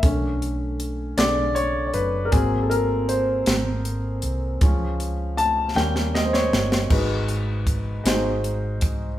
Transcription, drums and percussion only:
0.03 kick loud
0.03 closed hi-hat medium
0.42 closed hi-hat soft
0.80 closed hi-hat medium
1.18 snare loud
1.18 closed hi-hat medium
1.56 closed hi-hat soft
1.94 closed hi-hat soft
2.32 kick loud
2.32 closed hi-hat medium
2.71 closed hi-hat soft
3.09 closed hi-hat medium
3.46 snare loud
3.46 closed hi-hat loud
3.85 closed hi-hat soft
4.22 closed hi-hat soft
4.61 kick loud
4.61 closed hi-hat medium
5.00 closed hi-hat soft
5.38 closed hi-hat medium
5.77 snare medium
5.96 snare medium
6.15 snare medium
6.34 snare medium
6.53 snare medium
6.72 snare medium
6.90 kick loud
6.90 crash medium
7.28 closed hi-hat soft
7.67 kick medium
7.67 closed hi-hat medium
8.06 snare loud
8.06 closed hi-hat medium
8.44 closed hi-hat soft
8.81 kick medium
8.81 closed hi-hat medium

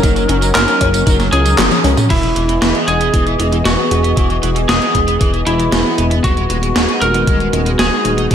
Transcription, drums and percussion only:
0.03 kick loud
0.03 closed hi-hat medium
0.03 tambourine medium
0.16 closed hi-hat soft
0.16 tambourine soft
0.29 closed hi-hat loud
0.42 closed hi-hat soft
0.42 tambourine medium
0.55 snare loud
0.55 clap loud
0.55 closed hi-hat medium
0.55 tambourine medium
0.68 closed hi-hat soft
0.68 tambourine soft
0.81 kick medium
0.81 closed hi-hat loud
0.94 closed hi-hat soft
0.94 tambourine medium
1.07 kick loud
1.07 closed hi-hat medium
1.07 tambourine medium
1.20 snare soft
1.20 closed hi-hat soft
1.20 tambourine soft
1.33 closed hi-hat medium
1.46 closed hi-hat soft
1.46 tambourine medium
1.58 snare loud
1.58 clap loud
1.58 closed hi-hat medium
1.58 high tom medium
1.58 tambourine medium
1.71 closed hi-hat soft
1.71 high tom medium
1.71 tambourine soft
1.84 open hi-hat medium
1.97 closed hi-hat soft
1.97 mid tom medium
1.97 tambourine medium
2.10 kick loud
2.10 closed hi-hat medium
2.10 crash medium
2.23 closed hi-hat soft
2.36 closed hi-hat medium
2.49 closed hi-hat medium
2.62 snare loud
2.62 closed hi-hat medium
2.75 closed hi-hat soft
2.88 closed hi-hat medium
3.01 closed hi-hat medium
3.14 kick loud
3.14 closed hi-hat medium
3.27 closed hi-hat soft
3.40 closed hi-hat medium
3.52 closed hi-hat medium
3.65 snare loud
3.65 closed hi-hat medium
3.91 closed hi-hat medium
4.04 closed hi-hat medium
4.17 kick loud
4.17 closed hi-hat medium
4.30 closed hi-hat soft
4.43 closed hi-hat medium
4.56 closed hi-hat medium
4.69 snare loud
4.69 closed hi-hat medium
4.82 closed hi-hat soft
4.95 kick medium
4.95 closed hi-hat medium
5.08 closed hi-hat medium
5.21 kick loud
5.21 closed hi-hat medium
5.34 closed hi-hat soft
5.47 closed hi-hat medium
5.60 closed hi-hat medium
5.72 snare loud
5.72 closed hi-hat medium
5.98 closed hi-hat medium
6.11 closed hi-hat medium
6.24 kick loud
6.24 closed hi-hat medium
6.37 closed hi-hat soft
6.50 closed hi-hat medium
6.63 closed hi-hat medium
6.76 snare loud
6.76 closed hi-hat medium
6.89 closed hi-hat soft
7.02 closed hi-hat medium
7.14 closed hi-hat medium
7.27 kick loud
7.27 closed hi-hat medium
7.40 closed hi-hat soft
7.53 closed hi-hat medium
7.66 closed hi-hat medium
7.79 snare loud
7.79 closed hi-hat medium
8.05 closed hi-hat medium
8.18 closed hi-hat medium
8.31 kick loud
8.31 closed hi-hat medium

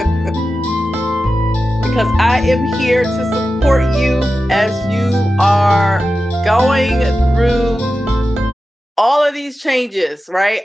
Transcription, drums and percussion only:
0.34 tambourine medium
0.63 tambourine medium
0.93 tambourine medium
1.54 tambourine medium
1.69 tambourine soft
1.83 tambourine medium
2.14 tambourine soft
2.29 tambourine medium
2.74 tambourine medium
3.04 tambourine medium
3.34 tambourine medium
3.93 tambourine medium
4.08 tambourine soft
4.22 tambourine medium
4.52 tambourine soft
4.67 tambourine medium
5.12 tambourine medium
5.40 tambourine medium
5.70 tambourine medium
6.00 tambourine soft
6.15 tambourine soft
6.30 tambourine medium
6.45 tambourine soft
6.59 tambourine medium
6.89 tambourine soft
7.04 tambourine medium
7.34 tambourine soft
7.49 tambourine medium
7.64 tambourine soft
7.79 tambourine medium
7.94 tambourine soft
8.09 tambourine medium
8.23 tambourine soft

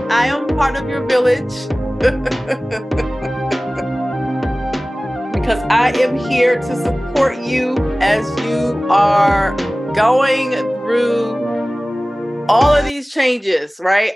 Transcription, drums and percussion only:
0.49 kick loud
1.10 snare loud
1.70 kick medium
2.01 kick medium
2.31 snare loud
2.91 kick loud
3.52 snare loud
4.43 kick medium
4.74 snare loud
5.34 kick loud
5.95 snare loud
6.85 kick medium
7.16 snare loud
7.76 kick loud
8.37 snare loud
9.28 kick medium
9.58 snare loud
12.61 kick loud
12.61 closed hi-hat medium
12.61 crash loud

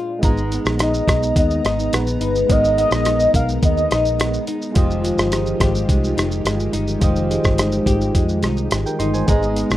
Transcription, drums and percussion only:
0.23 kick loud
0.23 closed hi-hat medium
0.23 shaker medium
0.37 shaker medium
0.52 closed hi-hat soft
0.52 shaker medium
0.65 cross-stick medium
0.65 shaker medium
0.79 cross-stick medium
0.79 closed hi-hat medium
0.79 shaker medium
0.94 shaker medium
1.08 kick loud
1.08 cross-stick loud
1.08 closed hi-hat medium
1.08 shaker medium
1.23 shaker medium
1.36 kick medium
1.36 closed hi-hat medium
1.36 shaker medium
1.51 shaker medium
1.65 cross-stick medium
1.65 closed hi-hat medium
1.65 shaker soft
1.79 shaker soft
1.93 cross-stick medium
1.93 closed hi-hat medium
1.93 shaker medium
2.07 shaker medium
2.21 closed hi-hat medium
2.21 shaker medium
2.35 shaker medium
2.50 kick loud
2.50 closed hi-hat medium
2.50 shaker medium
2.64 shaker medium
2.78 closed hi-hat medium
2.78 shaker soft
2.91 cross-stick medium
2.91 shaker medium
3.05 cross-stick medium
3.05 closed hi-hat medium
3.05 shaker medium
3.20 shaker medium
3.34 kick loud
3.34 closed hi-hat medium
3.34 shaker medium
3.49 shaker medium
3.63 kick medium
3.63 closed hi-hat medium
3.63 shaker medium
3.77 shaker medium
3.91 cross-stick medium
3.91 closed hi-hat soft
3.91 shaker medium
4.05 shaker medium
4.20 cross-stick loud
4.20 closed hi-hat medium
4.20 shaker medium
4.34 shaker soft
4.47 closed hi-hat medium
4.47 shaker medium
4.62 shaker medium
4.75 kick loud
4.75 closed hi-hat medium
4.75 shaker medium
4.91 shaker medium
5.05 closed hi-hat medium
5.05 shaker medium
5.18 cross-stick loud
5.18 shaker medium
5.32 cross-stick medium
5.32 closed hi-hat medium
5.32 shaker medium
5.46 shaker medium
5.60 kick medium
5.60 cross-stick medium
5.60 closed hi-hat medium
5.60 shaker medium
5.75 shaker medium
5.89 kick medium
5.89 closed hi-hat medium
5.89 shaker medium
6.04 shaker medium
6.18 cross-stick medium
6.18 closed hi-hat medium
6.18 shaker medium
6.31 shaker medium
6.46 cross-stick medium
6.46 closed hi-hat medium
6.46 shaker medium
6.60 shaker medium
6.73 closed hi-hat medium
6.73 shaker medium
6.88 shaker medium
7.01 kick loud
7.01 closed hi-hat medium
7.01 shaker medium
7.16 shaker medium
7.31 closed hi-hat medium
7.31 shaker medium
7.44 kick medium
7.44 cross-stick medium
7.44 shaker medium
7.58 cross-stick medium
7.58 closed hi-hat medium
7.58 shaker medium
7.72 shaker medium
7.86 kick medium
7.86 closed hi-hat medium
7.86 shaker medium
8.01 shaker medium
8.15 kick medium
8.15 closed hi-hat medium
8.15 shaker medium
8.29 shaker soft
8.43 cross-stick medium
8.43 closed hi-hat medium
8.43 shaker medium
8.57 shaker medium
8.71 cross-stick loud
8.71 closed hi-hat medium
8.71 shaker medium
8.86 shaker medium
9.00 closed hi-hat medium
9.00 shaker medium
9.14 shaker medium
9.28 kick loud
9.28 closed hi-hat medium
9.28 shaker medium
9.43 shaker medium
9.56 closed hi-hat medium
9.56 shaker medium
9.70 cross-stick medium
9.70 shaker medium

